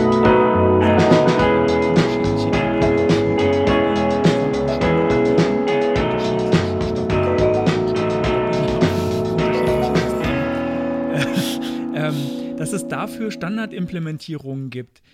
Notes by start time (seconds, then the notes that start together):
Already playing: B1 B2 F#3 A3 D#4 F#4 A4 B4 D#5 F#5 B5
0.12 closed hi-hat
0.23 B2 F#3 A3 D#4 F#4 B4, kick
0.54 F#2
0.81 B2 F#3 A3 D#4 G#5
0.97 D#5 F#5, snare
1.09 B4 D#5, snare
1.26 G#4 B4, snare
1.37 E1 E3 G#3 B3 C#4 E4 B4, kick, closed hi-hat
1.41 G#4
1.68 E1, closed hi-hat
1.82 closed hi-hat
1.96 B1, snare, closed hi-hat
2.24 G#1, kick, closed hi-hat
2.40 closed hi-hat
2.51 B1 E3 G#3 B3 C#4 E4 G#4 C#5, kick, closed hi-hat
2.82 F#1 G#4 E5, kick, closed hi-hat
2.98 B4, closed hi-hat
3.09 G#1, snare, closed hi-hat
3.38 F#1 B3 C#4 G#4, closed hi-hat
3.53 closed hi-hat
3.66 E1 E3 G#3 B3 C#4 E4 G#4 C#5, kick, closed hi-hat
3.95 E1, closed hi-hat
4.10 closed hi-hat
4.24 B1, snare, closed hi-hat
4.40 closed hi-hat
4.52 C#2 E4 C#5, closed hi-hat
4.68 G#4 E5, closed hi-hat
4.80 E2 E3 G#3 B3 C#4 E4 G#4 B4 C#5, kick, closed hi-hat
4.98 B4
5.10 B1 B3 G#4, kick, closed hi-hat
5.25 B4, closed hi-hat
5.38 snare, closed hi-hat
5.67 B3 C#4 G#4, closed hi-hat
5.81 closed hi-hat
5.94 B1 B2 F#3 A3 D#4, kick, closed hi-hat
6.24 B1, closed hi-hat
6.39 closed hi-hat
6.52 F#1, snare, closed hi-hat
6.81 E1, kick, closed hi-hat
6.96 closed hi-hat
7.10 F#1 B2 F#3 A3 D#4 A4, kick, closed hi-hat
7.27 D#4 B4
7.38 G#1 F#4 D#5, kick, closed hi-hat
7.54 A4 F#5, closed hi-hat
7.66 A1, snare, closed hi-hat
7.95 A1 F#3 A3 D#4, closed hi-hat
8.10 closed hi-hat
8.23 B1 B2 F#3 A3 D#4, kick, closed hi-hat
8.53 B1, closed hi-hat
8.68 kick, snare, closed hi-hat
8.81 F#1, snare, closed hi-hat
9.11 A1, closed hi-hat
9.25 closed hi-hat
9.38 B2 F#3 A3 D#4 A4, kick, closed hi-hat
9.55 D#4 B4
9.67 C#2 F#4 D#5, kick, closed hi-hat
9.82 A4 F#5, closed hi-hat
9.95 snare, closed hi-hat
10.20 E3, kick, ride
10.24 E1 B3 C#4